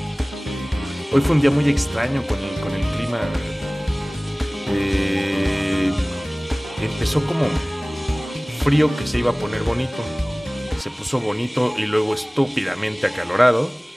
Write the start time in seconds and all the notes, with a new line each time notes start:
Already playing: G#1 D#3 G#3 C4 G#4 G5
0.06 muted clean electric guitar stroke, closed hi-hat
0.19 muted clean electric guitar stroke, kick, snare, clap
0.32 G#3 C4 D#4 G4 D#5, muted clean electric guitar stroke
0.45 C2 G#3 C4 D#4 G4 C5 D5, open hi-hat
0.59 C4 D#4 G4 C5, closed hi-hat
0.72 F2 F3 G#3 D#4 F4 G4 C5, kick, closed hi-hat
0.85 muted clean electric guitar stroke, closed hi-hat
0.98 G4, muted clean electric guitar stroke, closed hi-hat
1.11 F2 G#3 D#4 F4 G4 C5, closed hi-hat
1.24 D#2, muted clean electric guitar stroke, kick, snare, clap
1.37 muted clean electric guitar stroke, closed hi-hat
1.51 D#2 G#3 D#4 F4 G4 A#4 D5, closed hi-hat
1.64 muted clean electric guitar stroke, closed hi-hat
1.77 F2 A#4, muted clean electric guitar stroke, kick, closed hi-hat
1.90 G#3 D#4 G4 C5, closed hi-hat
2.03 D#2 C5, muted clean electric guitar stroke, closed hi-hat
2.17 muted clean electric guitar stroke, closed hi-hat
2.30 D5, muted clean electric guitar stroke, kick, snare, clap
2.43 G#3 D#4 F4 G4 C5, closed hi-hat
2.56 G#1 D#3 G#3 C4 D#4 G4 C5, muted clean electric guitar stroke, closed hi-hat
2.69 muted clean electric guitar stroke, closed hi-hat
2.82 G#3 D#4 G4 C5 D#5, kick, closed hi-hat
2.96 muted clean electric guitar stroke, closed hi-hat
3.08 D5, muted clean electric guitar stroke, closed hi-hat
3.22 G#1 G#3 C4 D#4 G4 C5, closed hi-hat
3.35 G#1 C5, muted clean electric guitar stroke, kick, snare, clap
3.48 muted clean electric guitar stroke, closed hi-hat
3.61 G1 G#3 B3 D#4 G4 A#4 C5, closed hi-hat
3.68 C4
3.74 muted clean electric guitar stroke, closed hi-hat
3.87 G1 G#4, muted clean electric guitar stroke, kick, closed hi-hat
4.00 G#3 D#4 G4 C5, closed hi-hat
4.08 G4
4.14 G#1 G#4, muted clean electric guitar stroke, closed hi-hat
4.27 muted clean electric guitar stroke, closed hi-hat
4.40 muted clean electric guitar stroke, kick, snare, clap
4.53 G#3 C4 D#4 G4 C5, muted clean electric guitar stroke, closed hi-hat
4.66 C2 G#3 C4 D#4 G4 C5 D5, closed hi-hat
4.79 G#3 D#4 G4 C5, closed hi-hat
4.93 F2 G#3 D#4 F4 G4 C5, kick, closed hi-hat
5.06 muted clean electric guitar stroke, closed hi-hat
5.19 muted clean electric guitar stroke, closed hi-hat
5.32 F2 G#3 D#4 F4 G4 C5 D5, closed hi-hat
5.46 D#2 D#5, kick, snare, clap
5.58 muted clean electric guitar stroke, closed hi-hat
5.72 D#2 G#3 D#4 F4 G4 D#5, closed hi-hat
5.85 muted clean electric guitar stroke, closed hi-hat
5.98 F2 C5, muted clean electric guitar stroke, kick, closed hi-hat
6.11 G#3 D#4 G4 C5, closed hi-hat
6.24 D#2 A#4, muted clean electric guitar stroke, closed hi-hat
6.37 muted clean electric guitar stroke, closed hi-hat
6.51 muted clean electric guitar stroke, kick, snare, clap
6.64 G#3 D#4 F4 G4 C5, muted clean electric guitar stroke, closed hi-hat
6.77 G#1 G#3 C4 D#4 G4 C5 D5 G5, closed hi-hat
6.90 C4 D#4 G4 C5, closed hi-hat
6.97 G4
7.03 C4 D#4 G4 G#4 C5, kick, closed hi-hat
7.16 muted clean electric guitar stroke, closed hi-hat
7.29 muted clean electric guitar stroke, closed hi-hat
7.42 F2 G#3 C4 D#4 G4 C5 D#5, closed hi-hat
7.55 F2, muted clean electric guitar stroke, kick, snare, clap
7.69 muted clean electric guitar stroke, closed hi-hat
7.82 D#2 G#3 C4 D#4 G4 C5, closed hi-hat
7.95 muted clean electric guitar stroke, closed hi-hat
8.08 D#3 A#3 C4 D#4 G4 A#4, muted clean electric guitar stroke, kick, closed hi-hat
8.15 C5
8.21 A#3 D#4 G4 C5, closed hi-hat
8.35 D#3, muted clean electric guitar stroke, closed hi-hat
8.48 A#2, muted clean electric guitar stroke, closed hi-hat
8.61 D#2, muted clean electric guitar stroke, kick, snare, clap
8.74 D#2 A#3 C4 D#4 G4 C5, muted clean electric guitar stroke, closed hi-hat
8.87 A#3 C4 D#4 G4 D5, open hi-hat
9.00 C2 A#3 D#4 G4 C5, closed hi-hat
9.13 F1 F3 G#3 D#4 G4 G#4 C5, kick, closed hi-hat
9.27 muted clean electric guitar stroke
9.40 F3 G3 G#3 D#4 G4 A#4 D5, closed hi-hat
9.46 G#3
9.53 G#1 G#3 D#4 G4 C5, closed hi-hat
9.67 F2 C5, kick, snare, clap
9.80 muted clean electric guitar stroke
9.92 F3 G#3 D#4 G4 C5 D5, closed hi-hat
10.06 D#2, muted clean electric guitar stroke, closed hi-hat
10.19 G#1, kick, closed hi-hat
10.32 muted clean electric guitar stroke, closed hi-hat
10.45 C2 G#3 D#4 G4 C5, closed hi-hat
10.59 muted clean electric guitar stroke, closed hi-hat
10.72 D#2 A#4, muted clean electric guitar stroke, kick, snare, clap